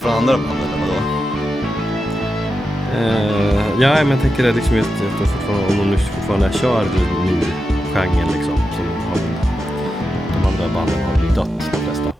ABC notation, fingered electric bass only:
X:1
M:4/4
L:1/8
Q:"Swing" 1/4=138
K:Amix
V:1 name="Fingered electric bass" clef=bass
D,, D,, D,, D,, D,,2 D,, A,,, | A,,, A,,, A,,, G,,, G,,,2 G,,, ^G,,, | A,,, A,,, A,,, A,,, A,,,2 A,,, A,,, | z E,,, E,,, E,,, E,,,2 E,,, E,,, |
D,, D,, D,, D,, D,,2 D,, A,,, | A,,, A,,, A,,, G,,, D,,2 E,,, ^G,,, | A,,,2 =C,, E,, A,,, ^D,, =D,,2 |]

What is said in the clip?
från andra band eller vadå? Eh, ja men jag tänker det liksom just att de fortfarande, om de nu fortfarande kör nu genren liksom Som har väl De andra banden har väl dött de flesta.